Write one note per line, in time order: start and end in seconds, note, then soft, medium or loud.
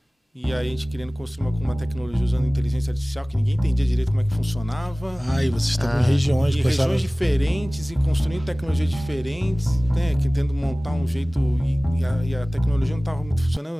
0.44 1.37 D2 medium
1.41 1.61 A1 medium
1.65 2.06 D2 medium
2.14 2.34 B1 medium
2.37 3.30 C#2 medium
3.35 3.55 G#1 medium
3.59 4.00 B1 medium
4.07 4.28 G#1 medium
4.32 5.24 A1 medium
5.28 5.49 E2 medium
5.53 5.94 A1 medium
6.01 6.21 F#1 medium
6.25 7.18 E1 medium
7.22 7.43 B1 medium
7.47 7.88 D2 medium
7.96 8.16 C#2 medium
8.20 8.61 D2 medium
8.68 8.89 E2 medium
8.93 9.34 D2 medium
9.41 9.62 A1 medium
9.66 9.86 B1 medium
9.90 10.11 B1 medium
10.14 10.55 C#2 medium
10.63 10.83 D2 medium
10.87 11.28 E2 medium
11.36 11.56 C#2 medium
11.60 11.81 C#2 medium
11.84 12.05 E2 medium
12.09 12.50 A1 medium
12.58 12.78 B1 medium
12.82 13.23 A1 medium
13.31 13.51 E1 medium